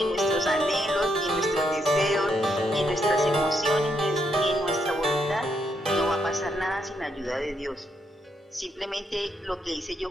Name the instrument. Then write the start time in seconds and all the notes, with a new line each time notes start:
harpsichord
Already playing: A4
0.18 G3 G4
0.30 F4
0.46 D#4
0.60 D4
0.73 C4
0.88 D4
1.02 G4
1.15 F4
1.29 F3 G4
1.43 A4
1.56 D#3 A#4
1.86 D3 A4 D5
1.99 C3
2.14 A#2
2.29 A2
2.43 G2 G4
2.57 A2
2.72 D3
2.88 A#2
3.03 C3 G#4 D#5
3.18 D3
3.34 D#3 F5
3.65 D3 A4 D5
3.99 G4
4.16 F4
4.33 C3 G4 D#5
4.68 A#2 F5
4.86 G5
5.03 D3 F#4 A5
5.43 C3
5.86 G2 G3 B3 B4 G5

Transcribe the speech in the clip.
en nuestros anhelos, ni en nuestros deseos, ni en nuestras emociones, ni en nuestra voluntad, no va a pasar nada sin ayuda de Dios. Simplemente lo que hice yo